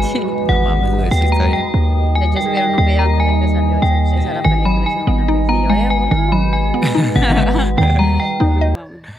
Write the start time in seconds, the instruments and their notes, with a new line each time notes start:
Already playing: ambient pad G#3 F#4 B4 D#5, synth bell G#5
0.49 808-style bass G#1, synth bell F#5
1.11 808-style bass D#2, ambient pad G3 D#4 A#4, synth bell G5
1.32 synth bell A#5
1.53 synth bell G5
1.74 808-style bass D#2
2.15 synth bell G#5
2.36 synth bell G5
2.57 synth bell G5
2.78 808-style bass D#2, synth bell G5
2.99 synth bell A#5
3.20 synth bell G#5
3.82 808-style bass D#2, synth bell G5
4.44 808-style bass G#1, synth pluck D#3, ambient pad G#3 F#4 B4, synth bell G#5
4.65 synth pluck F#3, synth bell B5
4.86 synth bell G#5
5.07 808-style bass G#1, synth pluck B3
5.28 synth pluck D#4
5.49 synth pluck B3, synth bell A#5
5.70 synth pluck G#3, synth bell G#5
5.90 synth bell G#5
6.11 808-style bass G#1, synth pluck D#3, synth bell G#5
6.32 synth pluck F#3, synth bell B5
6.53 synth bell G#5
6.74 synth pluck B3
6.95 synth pluck D#4
7.15 808-style bass G#1, synth pluck B3, synth bell F#5
7.36 synth pluck G#3
7.77 808-style bass D#2, synth pluck D#3, ambient pad G3 D#4 A#4 D#5, synth bell G5
7.99 synth pluck G3, synth bell A#5
8.20 synth bell G5
8.40 808-style bass D#2, synth pluck D#4
8.61 synth pluck D#5